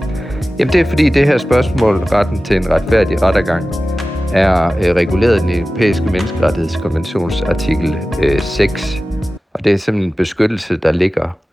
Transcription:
Already playing: C3 F#3 G#3 C4 D#4 F#4 A#4
0.02 G#1, low woodblock, shaker
0.15 shaker
0.29 G#1, shaker
0.42 kick, shaker
0.58 shaker
0.67 D#2 C#3 F#3 A#3 C#4 D#4 F4, kick, low woodblock, shaker
0.71 A#4
0.85 shaker
0.97 shaker
1.12 A#1, shaker
1.25 shaker
1.39 low woodblock, shaker
1.50 D#2 F#3 C#4 D#4 F4 A#4, shaker
1.67 kick, shaker
1.77 F#3 C#4 D#4 F4, clap, shaker
1.81 A#4
1.94 D#2, shaker
2.06 kick, low woodblock, shaker
2.22 D#2, shaker
2.35 shaker
2.49 D#1, shaker
2.62 shaker
2.77 low woodblock, shaker
2.87 C#2 F3 G#3 C#4 D#4 F4 C5, kick, shaker
2.91 C5
3.05 shaker
3.18 shaker
3.32 G#1, low woodblock, shaker
3.45 shaker
3.61 shaker
3.71 C#2 G#3 C#4 D#4 F4 C5, kick, shaker
3.88 shaker
3.97 G#3 C#4 D#4 F4, clap, low woodblock, shaker
4.02 C5
4.14 C#2, shaker
4.28 shaker
4.42 C#2, shaker
4.55 shaker
4.70 C#2, low woodblock, shaker
4.82 kick, shaker
4.98 shaker
5.07 E2 C#3 G#3 B3 C#4 E4 F#4, kick, shaker
5.12 B4
5.26 shaker
5.37 low woodblock, shaker
5.52 B1, shaker
5.66 shaker
5.81 shaker
5.91 E2 G#3 C#4 E4 F#4 B4, shaker
6.07 kick, low woodblock, shaker
6.17 G#3 C#4 E4 F#4, clap, shaker
6.22 B4
6.34 E2, shaker
6.47 kick, shaker
6.62 E2, shaker
6.75 low woodblock, shaker
6.90 E2, shaker
7.02 C3 F#3 G#3 D#4, shaker
7.19 shaker
7.27 G#1 G#3 C4 D#4 F#4, kick, shaker
7.32 A#4
7.45 low woodblock, shaker
7.59 shaker
7.72 D#2, shaker
7.86 shaker
8.01 shaker
8.11 G#1 G#3 C4 D#4 F#4 A#4, kick, low woodblock, shaker
8.29 shaker
8.37 G#3 C4 D#4 F#4, clap, shaker
8.42 A#4
8.55 G#1, shaker
8.68 shaker
8.83 G#1, low woodblock, shaker
8.96 shaker
9.10 G#1, shaker
9.22 kick, shaker

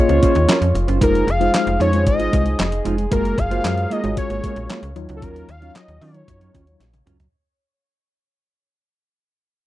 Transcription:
Already playing: C#3 G#3 A#3 F4 G#4 C#5 D#5
0.09 C#2 C#4 F4 C5, closed hi-hat
0.22 C#4 F4 C5, kick, closed hi-hat
0.35 D#2, muted clean electric guitar stroke, closed hi-hat
0.48 C#4 F4 A#4, snare, clap, closed hi-hat
0.61 F2, muted clean electric guitar stroke, closed hi-hat
0.74 F1, muted clean electric guitar stroke, closed hi-hat
0.87 F#1 C#4 F4 C5, closed hi-hat
1.01 F1 F3 G#3 C4 D#4 F4 G#4 A#4 C5, kick, closed hi-hat
1.15 closed hi-hat
1.27 F1 F5, muted clean electric guitar stroke, closed hi-hat
1.40 G#3 D#4 F4 C5, closed hi-hat
1.53 muted clean electric guitar stroke, snare, clap, closed hi-hat
1.67 F1, muted clean electric guitar stroke, closed hi-hat
1.79 F2 G#3 D#4 F4 C#5, closed hi-hat
1.93 G#3 D#4 F4 C5, muted clean electric guitar stroke, closed hi-hat
2.06 G#1 D#5, muted clean electric guitar stroke, kick, closed hi-hat
2.19 G#3 D#4 F4, closed hi-hat
2.32 C2 G#3 D#4 F4, kick, closed hi-hat
2.45 muted clean electric guitar stroke, closed hi-hat
2.58 F1, muted clean electric guitar stroke, snare, clap, closed hi-hat
2.72 muted clean electric guitar stroke, closed hi-hat
2.85 F1 G#3 D#4 F4, closed hi-hat
2.98 muted clean electric guitar stroke, closed hi-hat
3.11 F#1 F#3 G#3 A#3 F4 F#4 A#4 F5, kick, closed hi-hat
3.25 closed hi-hat
3.38 F#1 F5, kick, closed hi-hat
3.50 G#3 A#3 F4 F#4 C5, closed hi-hat
3.64 F#2, muted clean electric guitar stroke, snare, clap, closed hi-hat
3.77 muted clean electric guitar stroke, closed hi-hat
3.90 G#3 A#3 F4 D#5, closed hi-hat
4.03 G#1 G#3 F4 F#4 C#5, muted clean electric guitar stroke, closed hi-hat
4.17 C#5, kick, closed hi-hat
4.30 G#1 G#3 A#3 F#4, closed hi-hat
4.43 G#3 A#3 F#4, kick, closed hi-hat
4.56 A#1, muted clean electric guitar stroke, closed hi-hat
4.69 G#3 A#3 F4, snare, clap, closed hi-hat
4.83 C#2, muted clean electric guitar stroke, closed hi-hat
4.95 D#2 D#3 F#3 C#4 D#4 F4 C#5, muted clean electric guitar stroke, closed hi-hat
5.09 C#2 F#3 C#4 F#4, closed hi-hat
5.16 A4
5.22 D#2 F#3 C#4 F4 A#4, kick, closed hi-hat
5.36 closed hi-hat
5.49 D#2 F5, closed hi-hat
5.61 F#3 C#4 D#4 F4 C#5, closed hi-hat
5.75 D#5, muted clean electric guitar stroke, snare, clap, closed hi-hat
5.88 D#2, muted clean electric guitar stroke, closed hi-hat
6.01 D#3 F#3 C#4 F4 C#5, open hi-hat
6.14 F#3 D#4 F4 C#5, muted clean electric guitar stroke, closed hi-hat
6.27 F#2, muted clean electric guitar stroke, kick, closed hi-hat
6.40 F#3 C#4 F4, closed hi-hat
6.53 D#2 F#3 C#4 F4, kick, closed hi-hat
6.67 muted clean electric guitar stroke, closed hi-hat
6.80 A#1, muted clean electric guitar stroke, snare, closed hi-hat
6.93 muted clean electric guitar stroke, closed hi-hat, high tom
7.06 C#2 F#3 C#4 F4, closed hi-hat, mid tom
7.19 muted clean electric guitar stroke, closed hi-hat, floor tom

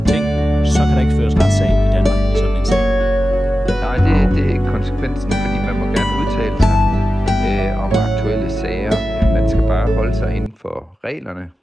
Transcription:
0.05 D2 D3 F#3 A3 D4 F#4 A4 D5
0.38 F#4
0.71 D4 F#5
1.04 F#4
1.36 G1 G3 A3 G4 A4
1.40 E5
1.69 G1 A4
2.01 G4 D5
2.35 A4
2.67 F#1 A#2 C#3 F#3 A#3 F#4
2.71 C#5
3.00 F#4
3.33 F#4
3.65 F#4 B4
3.97 F#1 D3 F#3 B3 C#4 F#4
4.31 F#1 F#4
4.64 F#4
4.98 D5
5.29 G1 D3 G3 A3 G4 B4 D5 G5
5.64 D5
5.95 B4 B5
6.27 D5
6.59 G1 E3 G3 E4 G4 B4 E5 A5
6.93 G1 E5
7.26 B4 G5
7.58 E5
7.90 A1 A2 C#3 F#3 A3 E4 C#5 F#5
8.24 A4
8.56 F#4
8.90 A4 E5
9.20 A1 A2
9.54 A1 C#5
9.87 A4
10.20 F#4

